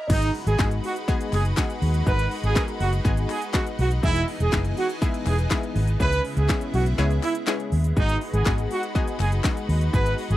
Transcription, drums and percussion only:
0.10 kick loud
0.10 crash loud
0.10 shaker medium
0.22 closed hi-hat medium
0.22 shaker medium
0.35 open hi-hat medium
0.35 shaker soft
0.47 closed hi-hat medium
0.47 shaker medium
0.59 kick loud
0.59 snare medium
0.59 clap loud
0.59 clap medium
0.59 shaker medium
0.71 closed hi-hat medium
0.71 shaker medium
0.84 open hi-hat medium
0.84 shaker medium
0.96 closed hi-hat medium
0.96 shaker medium
1.08 kick loud
1.08 shaker medium
1.21 closed hi-hat medium
1.21 shaker medium
1.33 clap medium
1.33 open hi-hat medium
1.33 shaker medium
1.45 closed hi-hat medium
1.45 shaker medium
1.57 kick loud
1.57 snare loud
1.57 clap medium
1.57 clap loud
1.57 shaker medium
1.70 closed hi-hat medium
1.70 shaker medium
1.82 open hi-hat medium
1.82 shaker medium
1.94 closed hi-hat medium
1.94 shaker medium
2.06 kick loud
2.06 shaker medium
2.19 closed hi-hat medium
2.19 shaker medium
2.31 open hi-hat medium
2.31 shaker soft
2.44 closed hi-hat medium
2.44 shaker medium
2.56 kick loud
2.56 snare medium
2.56 clap loud
2.56 clap medium
2.56 shaker medium
2.68 closed hi-hat medium
2.68 shaker medium
2.80 open hi-hat medium
2.80 shaker medium
2.93 closed hi-hat medium
2.93 shaker medium
3.05 kick loud
3.05 shaker medium
3.17 closed hi-hat medium
3.17 shaker medium
3.29 clap medium
3.29 open hi-hat medium
3.29 shaker medium
3.42 closed hi-hat medium
3.42 shaker medium
3.54 kick loud
3.54 snare medium
3.54 clap loud
3.54 clap medium
3.54 shaker medium
3.67 closed hi-hat medium
3.67 shaker medium
3.79 open hi-hat medium
3.79 shaker medium
3.91 closed hi-hat medium
3.91 shaker medium
4.03 kick loud
4.03 shaker medium
4.16 closed hi-hat medium
4.16 shaker medium
4.28 open hi-hat medium
4.28 shaker soft
4.40 closed hi-hat medium
4.40 shaker medium
4.52 kick loud
4.52 snare medium
4.52 clap loud
4.52 clap medium
4.52 shaker medium
4.65 closed hi-hat medium
4.65 shaker medium
4.77 open hi-hat medium
4.77 shaker medium
4.89 closed hi-hat medium
4.89 shaker medium
5.02 kick loud
5.02 shaker medium
5.14 closed hi-hat medium
5.14 shaker medium
5.26 clap medium
5.26 open hi-hat medium
5.26 shaker medium
5.38 closed hi-hat medium
5.38 shaker medium
5.51 kick loud
5.51 snare loud
5.51 clap loud
5.51 clap medium
5.51 shaker medium
5.63 closed hi-hat medium
5.63 shaker medium
5.76 open hi-hat medium
5.76 shaker medium
5.88 closed hi-hat medium
5.88 shaker medium
6.00 kick loud
6.00 shaker medium
6.12 closed hi-hat medium
6.12 shaker medium
6.25 open hi-hat medium
6.25 shaker soft
6.37 closed hi-hat medium
6.37 shaker medium
6.49 kick loud
6.49 snare medium
6.49 clap loud
6.49 clap medium
6.49 shaker medium
6.61 closed hi-hat medium
6.61 shaker medium
6.74 open hi-hat medium
6.74 shaker medium
6.86 closed hi-hat medium
6.86 shaker medium
6.98 shaker medium
7.11 closed hi-hat medium
7.11 shaker medium
7.23 clap medium
7.23 open hi-hat medium
7.23 shaker medium
7.35 closed hi-hat medium
7.35 shaker medium
7.47 snare medium
7.47 clap loud
7.47 clap medium
7.47 shaker medium
7.60 closed hi-hat medium
7.60 shaker medium
7.72 open hi-hat medium
7.72 shaker medium
7.84 closed hi-hat medium
7.84 shaker medium
7.97 kick loud
7.97 shaker medium
8.09 closed hi-hat medium
8.09 shaker medium
8.21 open hi-hat medium
8.21 shaker soft
8.34 closed hi-hat medium
8.34 shaker medium
8.46 kick loud
8.46 snare medium
8.46 clap loud
8.46 clap medium
8.46 shaker medium
8.58 closed hi-hat medium
8.58 shaker medium
8.71 open hi-hat medium
8.71 shaker medium
8.83 closed hi-hat medium
8.83 shaker medium
8.95 kick loud
8.95 shaker medium
9.08 closed hi-hat medium
9.08 shaker medium
9.20 clap medium
9.20 open hi-hat medium
9.20 shaker medium
9.32 closed hi-hat medium
9.32 shaker medium
9.44 kick loud
9.44 snare loud
9.44 clap medium
9.44 clap loud
9.44 shaker medium
9.57 closed hi-hat medium
9.57 shaker medium
9.69 open hi-hat medium
9.69 shaker medium
9.81 closed hi-hat medium
9.81 shaker medium
9.94 kick loud
9.94 shaker medium
10.06 closed hi-hat medium
10.06 shaker medium
10.18 open hi-hat medium
10.18 shaker soft
10.30 closed hi-hat medium
10.30 shaker medium

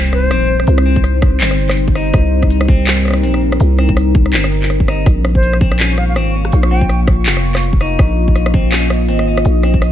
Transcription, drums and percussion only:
0.13 cross-stick medium
0.31 cross-stick medium
0.31 closed hi-hat medium
0.60 cross-stick medium
0.67 closed hi-hat medium
0.78 cross-stick medium
0.96 kick medium
1.04 cross-stick medium
1.04 closed hi-hat medium
1.22 kick loud
1.22 cross-stick medium
1.40 clap loud
1.40 closed hi-hat medium
1.51 cross-stick medium
1.69 cross-stick medium
1.69 clap soft
1.77 closed hi-hat medium
1.88 kick medium
1.95 cross-stick medium
2.14 kick loud
2.14 cross-stick medium
2.14 closed hi-hat medium
2.42 kick medium
2.42 cross-stick medium
2.50 closed hi-hat medium
2.61 cross-stick medium
2.68 kick loud
2.87 cross-stick medium
2.87 clap loud
2.87 closed hi-hat medium
3.05 cross-stick soft
3.08 cross-stick soft
3.11 cross-stick medium
3.13 cross-stick medium
3.24 closed hi-hat medium
3.34 cross-stick medium
3.52 cross-stick medium
3.60 closed hi-hat medium
3.79 cross-stick medium
3.89 kick medium
3.97 cross-stick medium
3.97 closed hi-hat medium
4.15 kick loud
4.26 cross-stick soft
4.33 clap loud
4.33 closed hi-hat medium
4.44 cross-stick medium
4.52 closed hi-hat soft
4.62 clap soft
4.70 cross-stick soft
4.70 closed hi-hat medium
4.80 kick medium
4.88 cross-stick medium
5.06 kick loud
5.06 cross-stick medium
5.06 closed hi-hat medium
5.25 cross-stick medium
5.35 kick medium
5.43 closed hi-hat medium
5.53 cross-stick medium
5.61 kick loud
5.72 cross-stick medium
5.79 clap loud
5.79 closed hi-hat medium
5.98 cross-stick medium
6.16 cross-stick medium
6.16 closed hi-hat medium
6.45 cross-stick medium
6.52 closed hi-hat medium
6.63 cross-stick medium
6.81 kick medium
6.89 cross-stick medium
6.89 closed hi-hat medium
7.07 kick loud
7.07 cross-stick medium
7.26 clap loud
7.26 closed hi-hat medium
7.37 cross-stick medium
7.55 cross-stick medium
7.55 clap soft
7.63 closed hi-hat medium
7.73 kick medium
7.81 cross-stick medium
7.99 kick loud
7.99 cross-stick medium
7.99 closed hi-hat medium
8.28 kick medium
8.36 cross-stick medium
8.36 closed hi-hat medium
8.46 cross-stick medium
8.54 kick loud
8.72 cross-stick medium
8.72 clap loud
8.72 closed hi-hat medium
8.90 cross-stick medium
9.09 closed hi-hat medium
9.19 cross-stick medium
9.37 cross-stick medium
9.45 closed hi-hat medium
9.63 cross-stick medium
9.63 closed hi-hat soft
9.74 kick medium
9.82 cross-stick medium
9.82 closed hi-hat medium

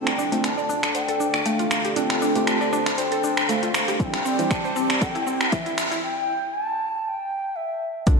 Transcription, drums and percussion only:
0.07 finger snap medium
0.07 closed hi-hat soft
0.07 shaker soft
0.19 shaker medium
0.32 closed hi-hat soft
0.32 shaker soft
0.44 finger snap medium
0.44 closed hi-hat medium
0.44 shaker medium
0.58 shaker soft
0.70 shaker medium
0.83 finger snap medium
0.83 closed hi-hat soft
0.83 shaker soft
0.95 closed hi-hat medium
0.95 shaker medium
1.08 closed hi-hat soft
1.08 shaker soft
1.21 shaker medium
1.34 finger snap medium
1.34 shaker soft
1.46 closed hi-hat medium
1.46 shaker medium
1.59 closed hi-hat soft
1.59 shaker soft
1.71 finger snap medium
1.71 shaker medium
1.85 closed hi-hat soft
1.85 shaker soft
1.96 closed hi-hat medium
1.96 shaker soft
2.10 finger snap loud
2.10 closed hi-hat soft
2.10 shaker soft
2.22 shaker medium
2.35 closed hi-hat soft
2.35 shaker soft
2.47 finger snap medium
2.47 closed hi-hat medium
2.47 shaker medium
2.61 shaker soft
2.73 shaker medium
2.86 finger snap medium
2.86 closed hi-hat soft
2.86 shaker soft
2.98 closed hi-hat medium
2.98 shaker medium
3.12 closed hi-hat soft
3.12 shaker soft
3.24 shaker medium
3.37 finger snap medium
3.37 shaker soft
3.49 closed hi-hat medium
3.49 shaker medium
3.63 closed hi-hat soft
3.63 shaker soft
3.74 finger snap loud
3.74 shaker loud
3.88 closed hi-hat soft
3.88 shaker soft
4.00 kick loud
4.00 closed hi-hat medium
4.00 shaker soft
4.14 finger snap medium
4.14 closed hi-hat soft
4.14 shaker soft
4.26 shaker medium
4.39 closed hi-hat soft
4.39 shaker soft
4.51 finger snap medium
4.51 kick loud
4.51 closed hi-hat medium
4.51 shaker medium
4.65 shaker soft
4.76 shaker medium
4.90 finger snap loud
4.90 closed hi-hat soft
4.90 shaker soft
5.02 kick loud
5.02 closed hi-hat medium
5.02 shaker medium
5.15 closed hi-hat soft
5.15 shaker soft
5.27 shaker loud
5.41 finger snap medium
5.41 shaker soft
5.52 kick loud
5.52 closed hi-hat medium
5.52 shaker medium
5.66 closed hi-hat soft
5.66 shaker soft
5.78 finger snap loud
5.78 shaker loud
5.92 closed hi-hat soft
5.92 shaker soft
8.07 kick loud
8.07 closed hi-hat medium
8.07 shaker medium

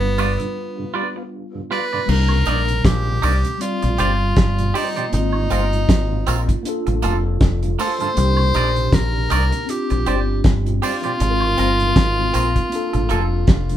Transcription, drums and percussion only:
0.18 open hi-hat medium
0.18 tambourine medium
0.18 high woodblock medium
0.40 closed hi-hat medium
2.09 crash loud
2.29 high woodblock medium
2.45 closed hi-hat medium
2.45 tambourine soft
2.68 closed hi-hat medium
2.85 kick loud
2.85 snare loud
2.85 closed hi-hat loud
3.22 open hi-hat medium
3.22 tambourine medium
3.22 high woodblock medium
3.45 closed hi-hat medium
3.61 closed hi-hat loud
3.82 closed hi-hat medium
3.98 closed hi-hat medium
3.98 tambourine soft
4.36 kick loud
4.36 snare loud
4.36 closed hi-hat medium
4.58 closed hi-hat medium
4.75 open hi-hat medium
4.75 tambourine medium
4.97 closed hi-hat medium
5.13 closed hi-hat loud
5.33 high woodblock medium
5.50 closed hi-hat medium
5.50 tambourine medium
5.73 closed hi-hat medium
5.89 kick loud
5.89 snare loud
5.89 closed hi-hat loud
6.27 closed hi-hat medium
6.27 tambourine medium
6.27 high woodblock medium
6.49 kick medium
6.49 closed hi-hat medium
6.65 closed hi-hat loud
6.87 closed hi-hat medium
7.02 closed hi-hat medium
7.02 tambourine soft
7.41 kick loud
7.41 snare loud
7.41 closed hi-hat medium
7.63 closed hi-hat medium
7.79 open hi-hat medium
7.79 tambourine medium
8.00 closed hi-hat medium
8.17 closed hi-hat loud
8.37 high woodblock medium
8.54 closed hi-hat medium
8.54 tambourine soft
8.76 closed hi-hat soft
8.92 kick loud
8.92 snare loud
8.92 closed hi-hat loud
9.30 closed hi-hat medium
9.30 tambourine medium
9.30 high woodblock medium
9.52 closed hi-hat medium
9.69 closed hi-hat loud
9.90 closed hi-hat soft
10.06 closed hi-hat medium
10.06 tambourine medium
10.44 kick loud
10.44 snare loud
10.44 closed hi-hat medium
10.66 closed hi-hat medium
10.82 open hi-hat medium
10.82 tambourine medium
11.03 closed hi-hat medium
11.20 closed hi-hat loud
11.40 high woodblock medium
11.58 closed hi-hat medium
11.58 tambourine soft
11.80 closed hi-hat soft
11.96 kick loud
11.96 snare loud
11.96 closed hi-hat loud
12.34 closed hi-hat medium
12.34 tambourine medium
12.34 high woodblock medium
12.56 kick medium
12.56 closed hi-hat medium
12.72 closed hi-hat loud
12.94 closed hi-hat medium
13.09 closed hi-hat medium
13.09 tambourine soft
13.47 kick loud
13.47 snare loud
13.47 closed hi-hat medium
13.69 closed hi-hat medium

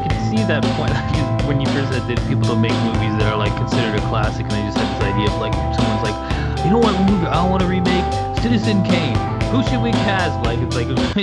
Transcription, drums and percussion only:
0.10 kick loud
0.10 closed hi-hat medium
0.37 closed hi-hat medium
0.62 snare loud
0.62 closed hi-hat medium
0.88 kick medium
0.88 closed hi-hat medium
1.14 kick medium
1.14 closed hi-hat medium
1.39 kick medium
1.39 closed hi-hat medium
1.65 snare medium
1.65 closed hi-hat medium
1.92 closed hi-hat medium
2.17 kick loud
2.17 closed hi-hat medium
2.43 closed hi-hat medium
2.69 snare loud
2.69 closed hi-hat medium
2.94 kick medium
2.94 closed hi-hat medium
3.20 kick medium
3.20 closed hi-hat medium
3.46 kick medium
3.46 closed hi-hat medium
3.71 snare medium
3.71 closed hi-hat medium
3.98 kick medium
3.98 closed hi-hat medium
4.23 kick loud
4.23 closed hi-hat medium
4.50 closed hi-hat medium
4.75 snare loud
4.75 closed hi-hat medium
5.01 kick medium
5.01 closed hi-hat medium
5.27 kick medium
5.27 closed hi-hat medium
5.52 kick medium
5.52 closed hi-hat medium
5.78 snare medium
5.78 closed hi-hat medium
6.05 closed hi-hat medium
6.30 kick loud
6.30 closed hi-hat medium
6.57 closed hi-hat medium
6.82 snare medium
6.82 closed hi-hat medium
7.08 kick medium
7.08 closed hi-hat medium
7.34 kick medium
7.34 closed hi-hat medium
7.60 kick medium
7.60 closed hi-hat medium
7.85 snare medium
7.85 closed hi-hat medium
8.11 closed hi-hat medium
8.37 kick loud
8.37 closed hi-hat medium
8.63 closed hi-hat medium
8.89 snare loud
8.89 closed hi-hat medium
9.15 kick medium
9.15 closed hi-hat medium
9.41 kick medium
9.41 closed hi-hat medium
9.67 kick medium
9.67 closed hi-hat medium
9.92 snare medium
9.92 closed hi-hat medium
10.19 closed hi-hat medium
10.44 kick medium
10.44 closed hi-hat medium
10.71 closed hi-hat medium
10.97 snare loud
10.97 closed hi-hat medium

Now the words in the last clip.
I could see that point like when you first said that people don't make movies that are like considered a classic, and they just had this idea of like someone's like, you know what movie I want to remake? Citizen Kane. Who should we cast? Like it's like,